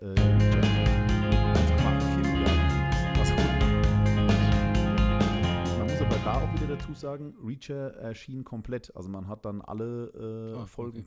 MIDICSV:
0, 0, Header, 1, 5, 480
1, 0, Start_track
1, 0, Key_signature, -4, "major"
1, 0, Tempo, 456274
1, 182, Time_signature, 4, 2, 24, 8
1, 10459, End_track
2, 0, Start_track
2, 0, Title_t, "Clean electric guitar"
2, 0, Program_c, 0, 27
2, 186, Note_on_c, 0, 44, 64
2, 423, Note_on_c, 0, 60, 55
2, 663, Note_on_c, 0, 68, 61
2, 892, Note_off_c, 0, 60, 0
2, 905, Note_on_c, 0, 60, 55
2, 1144, Note_on_c, 0, 53, 59
2, 1386, Note_off_c, 0, 68, 0
2, 1390, Note_on_c, 0, 68, 56
2, 1622, Note_off_c, 0, 60, 0
2, 1634, Note_on_c, 0, 60, 53
2, 1878, Note_on_c, 0, 49, 76
2, 1918, Note_off_c, 0, 44, 0
2, 1920, Note_off_c, 0, 60, 0
2, 2107, Note_off_c, 0, 49, 0
2, 2119, Note_on_c, 0, 49, 61
2, 2362, Note_on_c, 0, 65, 56
2, 2599, Note_off_c, 0, 68, 0
2, 2603, Note_on_c, 0, 68, 69
2, 2843, Note_off_c, 0, 65, 0
2, 2847, Note_on_c, 0, 65, 53
2, 3079, Note_off_c, 0, 53, 0
2, 3084, Note_on_c, 0, 53, 60
2, 3328, Note_off_c, 0, 68, 0
2, 3332, Note_on_c, 0, 68, 58
2, 3560, Note_off_c, 0, 65, 0
2, 3564, Note_on_c, 0, 65, 53
2, 3797, Note_on_c, 0, 44, 78
2, 3847, Note_off_c, 0, 49, 0
2, 4026, Note_off_c, 0, 44, 0
2, 4039, Note_on_c, 0, 44, 64
2, 4265, Note_off_c, 0, 65, 0
2, 4269, Note_on_c, 0, 60, 52
2, 4514, Note_off_c, 0, 68, 0
2, 4518, Note_on_c, 0, 65, 66
2, 4757, Note_off_c, 0, 60, 0
2, 4761, Note_on_c, 0, 60, 54
2, 4989, Note_off_c, 0, 53, 0
2, 4993, Note_on_c, 0, 53, 68
2, 5233, Note_off_c, 0, 65, 0
2, 5237, Note_on_c, 0, 65, 63
2, 5465, Note_off_c, 0, 60, 0
2, 5469, Note_on_c, 0, 60, 49
2, 5709, Note_off_c, 0, 44, 0
2, 5713, Note_on_c, 0, 41, 82
2, 5940, Note_off_c, 0, 41, 0
2, 5944, Note_on_c, 0, 41, 62
2, 6194, Note_off_c, 0, 60, 0
2, 6198, Note_on_c, 0, 60, 52
2, 6433, Note_off_c, 0, 65, 0
2, 6437, Note_on_c, 0, 65, 68
2, 6673, Note_off_c, 0, 60, 0
2, 6677, Note_on_c, 0, 60, 49
2, 6905, Note_off_c, 0, 53, 0
2, 6909, Note_on_c, 0, 53, 58
2, 7142, Note_off_c, 0, 65, 0
2, 7146, Note_on_c, 0, 65, 51
2, 7385, Note_off_c, 0, 60, 0
2, 7390, Note_on_c, 0, 60, 48
2, 7628, Note_off_c, 0, 65, 0
2, 7633, Note_on_c, 0, 65, 62
2, 8447, Note_off_c, 0, 41, 0
2, 8447, Note_off_c, 0, 53, 0
2, 8447, Note_off_c, 0, 60, 0
2, 8447, Note_off_c, 0, 65, 0
2, 10459, End_track
3, 0, Start_track
3, 0, Title_t, "Clean electric guitar"
3, 0, Program_c, 1, 27
3, 182, Note_on_c, 1, 53, 62
3, 186, Note_on_c, 1, 56, 67
3, 195, Note_on_c, 1, 60, 62
3, 202, Note_on_c, 1, 65, 68
3, 531, Note_off_c, 1, 65, 0
3, 537, Note_off_c, 1, 56, 0
3, 538, Note_off_c, 1, 60, 0
3, 543, Note_off_c, 1, 53, 0
3, 544, Note_on_c, 1, 65, 68
3, 549, Note_on_c, 1, 56, 56
3, 551, Note_on_c, 1, 60, 64
3, 554, Note_on_c, 1, 53, 57
3, 558, Note_on_c, 1, 44, 55
3, 558, Note_on_c, 1, 51, 50
3, 774, Note_off_c, 1, 65, 0
3, 777, Note_off_c, 1, 60, 0
3, 780, Note_off_c, 1, 56, 0
3, 781, Note_off_c, 1, 53, 0
3, 785, Note_off_c, 1, 51, 0
3, 787, Note_on_c, 1, 65, 60
3, 789, Note_off_c, 1, 44, 0
3, 789, Note_on_c, 1, 60, 59
3, 793, Note_on_c, 1, 56, 62
3, 794, Note_on_c, 1, 53, 57
3, 798, Note_on_c, 1, 51, 52
3, 802, Note_on_c, 1, 44, 51
3, 1268, Note_off_c, 1, 60, 0
3, 1272, Note_off_c, 1, 51, 0
3, 1274, Note_off_c, 1, 44, 0
3, 1274, Note_off_c, 1, 65, 0
3, 1278, Note_on_c, 1, 65, 57
3, 1284, Note_on_c, 1, 60, 45
3, 1288, Note_off_c, 1, 56, 0
3, 1292, Note_on_c, 1, 56, 44
3, 1296, Note_off_c, 1, 53, 0
3, 1300, Note_on_c, 1, 53, 41
3, 1506, Note_off_c, 1, 65, 0
3, 1516, Note_off_c, 1, 60, 0
3, 1519, Note_on_c, 1, 65, 58
3, 1520, Note_off_c, 1, 56, 0
3, 1524, Note_off_c, 1, 53, 0
3, 1528, Note_on_c, 1, 60, 48
3, 1532, Note_on_c, 1, 56, 47
3, 1538, Note_on_c, 1, 53, 43
3, 1744, Note_off_c, 1, 65, 0
3, 1754, Note_off_c, 1, 60, 0
3, 1757, Note_on_c, 1, 65, 47
3, 1760, Note_off_c, 1, 56, 0
3, 1763, Note_off_c, 1, 53, 0
3, 1767, Note_on_c, 1, 60, 49
3, 1775, Note_on_c, 1, 53, 48
3, 1778, Note_on_c, 1, 56, 41
3, 1872, Note_off_c, 1, 53, 0
3, 1872, Note_off_c, 1, 65, 0
3, 1877, Note_off_c, 1, 60, 0
3, 1880, Note_off_c, 1, 56, 0
3, 1884, Note_on_c, 1, 49, 70
3, 1885, Note_on_c, 1, 53, 91
3, 1893, Note_on_c, 1, 56, 75
3, 1896, Note_on_c, 1, 65, 88
3, 1896, Note_on_c, 1, 68, 90
3, 2469, Note_off_c, 1, 68, 0
3, 2471, Note_off_c, 1, 65, 0
3, 2473, Note_off_c, 1, 56, 0
3, 2474, Note_on_c, 1, 68, 68
3, 2475, Note_on_c, 1, 65, 66
3, 2477, Note_off_c, 1, 53, 0
3, 2477, Note_on_c, 1, 56, 60
3, 2478, Note_off_c, 1, 49, 0
3, 2481, Note_on_c, 1, 53, 58
3, 2489, Note_on_c, 1, 49, 59
3, 2696, Note_off_c, 1, 68, 0
3, 2705, Note_off_c, 1, 65, 0
3, 2708, Note_off_c, 1, 49, 0
3, 2708, Note_off_c, 1, 56, 0
3, 2708, Note_on_c, 1, 68, 71
3, 2712, Note_off_c, 1, 53, 0
3, 2717, Note_on_c, 1, 65, 61
3, 2721, Note_on_c, 1, 49, 59
3, 2721, Note_on_c, 1, 56, 59
3, 2725, Note_on_c, 1, 53, 63
3, 3190, Note_off_c, 1, 68, 0
3, 3195, Note_on_c, 1, 68, 55
3, 3197, Note_off_c, 1, 49, 0
3, 3202, Note_off_c, 1, 65, 0
3, 3207, Note_on_c, 1, 65, 51
3, 3210, Note_off_c, 1, 56, 0
3, 3214, Note_on_c, 1, 56, 49
3, 3414, Note_off_c, 1, 68, 0
3, 3426, Note_off_c, 1, 65, 0
3, 3426, Note_on_c, 1, 68, 54
3, 3434, Note_off_c, 1, 56, 0
3, 3438, Note_on_c, 1, 65, 47
3, 3446, Note_on_c, 1, 56, 44
3, 3650, Note_off_c, 1, 68, 0
3, 3654, Note_off_c, 1, 65, 0
3, 3662, Note_on_c, 1, 68, 52
3, 3665, Note_off_c, 1, 56, 0
3, 3667, Note_on_c, 1, 65, 56
3, 3678, Note_on_c, 1, 56, 38
3, 3783, Note_off_c, 1, 56, 0
3, 3788, Note_off_c, 1, 53, 0
3, 3788, Note_off_c, 1, 68, 0
3, 3789, Note_on_c, 1, 44, 78
3, 3791, Note_off_c, 1, 65, 0
3, 3792, Note_on_c, 1, 53, 78
3, 3796, Note_on_c, 1, 51, 84
3, 3796, Note_on_c, 1, 56, 77
3, 3800, Note_on_c, 1, 60, 89
3, 3801, Note_on_c, 1, 68, 90
3, 4379, Note_off_c, 1, 68, 0
3, 4381, Note_off_c, 1, 44, 0
3, 4383, Note_off_c, 1, 51, 0
3, 4383, Note_off_c, 1, 60, 0
3, 4383, Note_on_c, 1, 68, 70
3, 4385, Note_off_c, 1, 53, 0
3, 4385, Note_off_c, 1, 56, 0
3, 4387, Note_on_c, 1, 60, 63
3, 4389, Note_on_c, 1, 53, 61
3, 4389, Note_on_c, 1, 56, 63
3, 4394, Note_on_c, 1, 44, 52
3, 4396, Note_on_c, 1, 51, 55
3, 4610, Note_off_c, 1, 60, 0
3, 4610, Note_off_c, 1, 68, 0
3, 4614, Note_off_c, 1, 56, 0
3, 4619, Note_off_c, 1, 53, 0
3, 4620, Note_off_c, 1, 51, 0
3, 4623, Note_on_c, 1, 60, 67
3, 4623, Note_on_c, 1, 68, 64
3, 4627, Note_on_c, 1, 56, 63
3, 4632, Note_on_c, 1, 53, 64
3, 4633, Note_on_c, 1, 51, 55
3, 4635, Note_off_c, 1, 44, 0
3, 5106, Note_off_c, 1, 68, 0
3, 5110, Note_off_c, 1, 60, 0
3, 5110, Note_on_c, 1, 68, 47
3, 5114, Note_on_c, 1, 60, 46
3, 5115, Note_off_c, 1, 51, 0
3, 5115, Note_off_c, 1, 56, 0
3, 5119, Note_on_c, 1, 56, 41
3, 5120, Note_off_c, 1, 53, 0
3, 5124, Note_on_c, 1, 53, 48
3, 5338, Note_off_c, 1, 68, 0
3, 5347, Note_off_c, 1, 60, 0
3, 5351, Note_on_c, 1, 68, 54
3, 5355, Note_off_c, 1, 56, 0
3, 5359, Note_on_c, 1, 60, 57
3, 5361, Note_off_c, 1, 53, 0
3, 5368, Note_on_c, 1, 56, 46
3, 5373, Note_on_c, 1, 53, 47
3, 5582, Note_off_c, 1, 68, 0
3, 5591, Note_off_c, 1, 60, 0
3, 5594, Note_on_c, 1, 68, 53
3, 5595, Note_off_c, 1, 56, 0
3, 5596, Note_off_c, 1, 53, 0
3, 5603, Note_on_c, 1, 60, 49
3, 5608, Note_on_c, 1, 56, 48
3, 5609, Note_on_c, 1, 53, 41
3, 5708, Note_off_c, 1, 53, 0
3, 5713, Note_off_c, 1, 56, 0
3, 5713, Note_off_c, 1, 60, 0
3, 5716, Note_off_c, 1, 68, 0
3, 5717, Note_on_c, 1, 41, 80
3, 5719, Note_on_c, 1, 48, 87
3, 5720, Note_on_c, 1, 53, 76
3, 5726, Note_on_c, 1, 56, 81
3, 5726, Note_on_c, 1, 60, 95
3, 5732, Note_on_c, 1, 68, 102
3, 6315, Note_off_c, 1, 68, 0
3, 6317, Note_off_c, 1, 60, 0
3, 6320, Note_on_c, 1, 68, 68
3, 6321, Note_on_c, 1, 60, 62
3, 6322, Note_off_c, 1, 56, 0
3, 6323, Note_off_c, 1, 53, 0
3, 6326, Note_off_c, 1, 41, 0
3, 6326, Note_off_c, 1, 48, 0
3, 6326, Note_on_c, 1, 56, 62
3, 6327, Note_on_c, 1, 53, 67
3, 6330, Note_on_c, 1, 41, 55
3, 6330, Note_on_c, 1, 48, 53
3, 6543, Note_off_c, 1, 68, 0
3, 6545, Note_off_c, 1, 60, 0
3, 6546, Note_off_c, 1, 56, 0
3, 6556, Note_off_c, 1, 41, 0
3, 6556, Note_off_c, 1, 53, 0
3, 6556, Note_on_c, 1, 68, 72
3, 6557, Note_on_c, 1, 60, 63
3, 6558, Note_off_c, 1, 48, 0
3, 6559, Note_on_c, 1, 56, 70
3, 6568, Note_on_c, 1, 53, 64
3, 6569, Note_on_c, 1, 41, 65
3, 6571, Note_on_c, 1, 48, 62
3, 7046, Note_off_c, 1, 68, 0
3, 7047, Note_off_c, 1, 60, 0
3, 7050, Note_on_c, 1, 68, 60
3, 7051, Note_on_c, 1, 60, 49
3, 7053, Note_off_c, 1, 56, 0
3, 7058, Note_on_c, 1, 56, 39
3, 7062, Note_off_c, 1, 53, 0
3, 7067, Note_on_c, 1, 53, 44
3, 7272, Note_off_c, 1, 68, 0
3, 7278, Note_off_c, 1, 60, 0
3, 7284, Note_on_c, 1, 68, 56
3, 7286, Note_off_c, 1, 56, 0
3, 7290, Note_on_c, 1, 60, 46
3, 7291, Note_off_c, 1, 53, 0
3, 7302, Note_on_c, 1, 56, 46
3, 7303, Note_on_c, 1, 53, 50
3, 7510, Note_off_c, 1, 68, 0
3, 7522, Note_off_c, 1, 60, 0
3, 7522, Note_on_c, 1, 68, 50
3, 7526, Note_off_c, 1, 56, 0
3, 7529, Note_off_c, 1, 53, 0
3, 7533, Note_on_c, 1, 60, 47
3, 7538, Note_on_c, 1, 56, 47
3, 7543, Note_on_c, 1, 53, 41
3, 7877, Note_off_c, 1, 68, 0
3, 7883, Note_off_c, 1, 60, 0
3, 7885, Note_off_c, 1, 56, 0
3, 7887, Note_off_c, 1, 53, 0
3, 8413, Note_off_c, 1, 41, 0
3, 8413, Note_off_c, 1, 48, 0
3, 10459, End_track
4, 0, Start_track
4, 0, Title_t, "Picked electric bass"
4, 0, Program_c, 2, 34
4, 179, Note_on_c, 2, 32, 86
4, 487, Note_off_c, 2, 32, 0
4, 540, Note_on_c, 2, 34, 74
4, 644, Note_off_c, 2, 34, 0
4, 661, Note_on_c, 2, 32, 74
4, 867, Note_off_c, 2, 32, 0
4, 904, Note_on_c, 2, 34, 68
4, 1211, Note_off_c, 2, 34, 0
4, 1387, Note_on_c, 2, 32, 97
4, 1591, Note_off_c, 2, 32, 0
4, 1619, Note_on_c, 2, 39, 82
4, 1827, Note_off_c, 2, 39, 0
4, 1861, Note_on_c, 2, 37, 80
4, 2376, Note_off_c, 2, 37, 0
4, 2453, Note_on_c, 2, 37, 69
4, 2562, Note_off_c, 2, 37, 0
4, 2581, Note_on_c, 2, 39, 79
4, 2823, Note_off_c, 2, 39, 0
4, 2823, Note_on_c, 2, 37, 68
4, 3133, Note_off_c, 2, 37, 0
4, 3312, Note_on_c, 2, 37, 97
4, 3517, Note_off_c, 2, 37, 0
4, 3544, Note_on_c, 2, 36, 90
4, 3752, Note_off_c, 2, 36, 0
4, 3796, Note_on_c, 2, 32, 89
4, 4306, Note_off_c, 2, 32, 0
4, 4391, Note_on_c, 2, 31, 76
4, 4495, Note_off_c, 2, 31, 0
4, 4517, Note_on_c, 2, 32, 85
4, 4721, Note_off_c, 2, 32, 0
4, 4759, Note_on_c, 2, 31, 65
4, 5064, Note_off_c, 2, 31, 0
4, 5231, Note_on_c, 2, 32, 107
4, 5438, Note_off_c, 2, 32, 0
4, 5461, Note_on_c, 2, 31, 97
4, 5672, Note_off_c, 2, 31, 0
4, 5703, Note_on_c, 2, 29, 90
4, 6219, Note_off_c, 2, 29, 0
4, 6313, Note_on_c, 2, 32, 73
4, 6417, Note_off_c, 2, 32, 0
4, 6431, Note_on_c, 2, 34, 85
4, 6637, Note_off_c, 2, 34, 0
4, 6669, Note_on_c, 2, 32, 77
4, 6977, Note_off_c, 2, 32, 0
4, 7149, Note_on_c, 2, 29, 88
4, 7355, Note_off_c, 2, 29, 0
4, 7399, Note_on_c, 2, 29, 90
4, 7601, Note_off_c, 2, 29, 0
4, 7637, Note_on_c, 2, 31, 69
4, 7839, Note_off_c, 2, 31, 0
4, 10459, End_track
5, 0, Start_track
5, 0, Title_t, "Drums"
5, 179, Note_on_c, 9, 36, 106
5, 180, Note_on_c, 9, 42, 70
5, 284, Note_off_c, 9, 36, 0
5, 286, Note_off_c, 9, 42, 0
5, 418, Note_on_c, 9, 42, 55
5, 523, Note_off_c, 9, 42, 0
5, 661, Note_on_c, 9, 42, 86
5, 663, Note_on_c, 9, 38, 98
5, 767, Note_off_c, 9, 42, 0
5, 769, Note_off_c, 9, 38, 0
5, 906, Note_on_c, 9, 36, 80
5, 906, Note_on_c, 9, 42, 69
5, 908, Note_on_c, 9, 38, 36
5, 1011, Note_off_c, 9, 36, 0
5, 1011, Note_off_c, 9, 42, 0
5, 1013, Note_off_c, 9, 38, 0
5, 1144, Note_on_c, 9, 42, 86
5, 1147, Note_on_c, 9, 36, 73
5, 1249, Note_off_c, 9, 42, 0
5, 1252, Note_off_c, 9, 36, 0
5, 1389, Note_on_c, 9, 36, 83
5, 1391, Note_on_c, 9, 42, 57
5, 1494, Note_off_c, 9, 36, 0
5, 1496, Note_off_c, 9, 42, 0
5, 1632, Note_on_c, 9, 42, 86
5, 1634, Note_on_c, 9, 38, 112
5, 1737, Note_off_c, 9, 42, 0
5, 1740, Note_off_c, 9, 38, 0
5, 1872, Note_on_c, 9, 42, 73
5, 1977, Note_off_c, 9, 42, 0
5, 2106, Note_on_c, 9, 42, 70
5, 2211, Note_off_c, 9, 42, 0
5, 2352, Note_on_c, 9, 42, 55
5, 2457, Note_off_c, 9, 42, 0
5, 2589, Note_on_c, 9, 42, 89
5, 2592, Note_on_c, 9, 38, 105
5, 2695, Note_off_c, 9, 42, 0
5, 2697, Note_off_c, 9, 38, 0
5, 2836, Note_on_c, 9, 42, 68
5, 2941, Note_off_c, 9, 42, 0
5, 3072, Note_on_c, 9, 42, 90
5, 3074, Note_on_c, 9, 36, 68
5, 3177, Note_off_c, 9, 42, 0
5, 3180, Note_off_c, 9, 36, 0
5, 3315, Note_on_c, 9, 36, 86
5, 3318, Note_on_c, 9, 42, 53
5, 3420, Note_off_c, 9, 36, 0
5, 3423, Note_off_c, 9, 42, 0
5, 3552, Note_on_c, 9, 42, 85
5, 3555, Note_on_c, 9, 38, 103
5, 3658, Note_off_c, 9, 42, 0
5, 3660, Note_off_c, 9, 38, 0
5, 3796, Note_on_c, 9, 36, 75
5, 3797, Note_on_c, 9, 42, 73
5, 3901, Note_off_c, 9, 36, 0
5, 3902, Note_off_c, 9, 42, 0
5, 4035, Note_on_c, 9, 42, 72
5, 4036, Note_on_c, 9, 36, 106
5, 4140, Note_off_c, 9, 42, 0
5, 4141, Note_off_c, 9, 36, 0
5, 4271, Note_on_c, 9, 42, 65
5, 4377, Note_off_c, 9, 42, 0
5, 4513, Note_on_c, 9, 42, 92
5, 4515, Note_on_c, 9, 38, 109
5, 4618, Note_off_c, 9, 42, 0
5, 4620, Note_off_c, 9, 38, 0
5, 4756, Note_on_c, 9, 36, 78
5, 4756, Note_on_c, 9, 42, 79
5, 4758, Note_on_c, 9, 38, 33
5, 4861, Note_off_c, 9, 36, 0
5, 4861, Note_off_c, 9, 42, 0
5, 4863, Note_off_c, 9, 38, 0
5, 4994, Note_on_c, 9, 42, 89
5, 4996, Note_on_c, 9, 36, 74
5, 5099, Note_off_c, 9, 42, 0
5, 5101, Note_off_c, 9, 36, 0
5, 5236, Note_on_c, 9, 36, 77
5, 5237, Note_on_c, 9, 42, 54
5, 5341, Note_off_c, 9, 36, 0
5, 5342, Note_off_c, 9, 42, 0
5, 5474, Note_on_c, 9, 42, 93
5, 5477, Note_on_c, 9, 38, 110
5, 5580, Note_off_c, 9, 42, 0
5, 5582, Note_off_c, 9, 38, 0
5, 5714, Note_on_c, 9, 42, 70
5, 5819, Note_off_c, 9, 42, 0
5, 5949, Note_on_c, 9, 42, 78
5, 6054, Note_off_c, 9, 42, 0
5, 6190, Note_on_c, 9, 42, 63
5, 6295, Note_off_c, 9, 42, 0
5, 6428, Note_on_c, 9, 42, 91
5, 6430, Note_on_c, 9, 38, 104
5, 6533, Note_off_c, 9, 42, 0
5, 6535, Note_off_c, 9, 38, 0
5, 6671, Note_on_c, 9, 42, 79
5, 6673, Note_on_c, 9, 36, 77
5, 6776, Note_off_c, 9, 42, 0
5, 6778, Note_off_c, 9, 36, 0
5, 6910, Note_on_c, 9, 42, 85
5, 6913, Note_on_c, 9, 36, 81
5, 7015, Note_off_c, 9, 42, 0
5, 7018, Note_off_c, 9, 36, 0
5, 7152, Note_on_c, 9, 36, 84
5, 7154, Note_on_c, 9, 42, 53
5, 7258, Note_off_c, 9, 36, 0
5, 7259, Note_off_c, 9, 42, 0
5, 7395, Note_on_c, 9, 38, 47
5, 7500, Note_off_c, 9, 38, 0
5, 7635, Note_on_c, 9, 45, 72
5, 7740, Note_off_c, 9, 45, 0
5, 7758, Note_on_c, 9, 43, 65
5, 7864, Note_off_c, 9, 43, 0
5, 10459, End_track
0, 0, End_of_file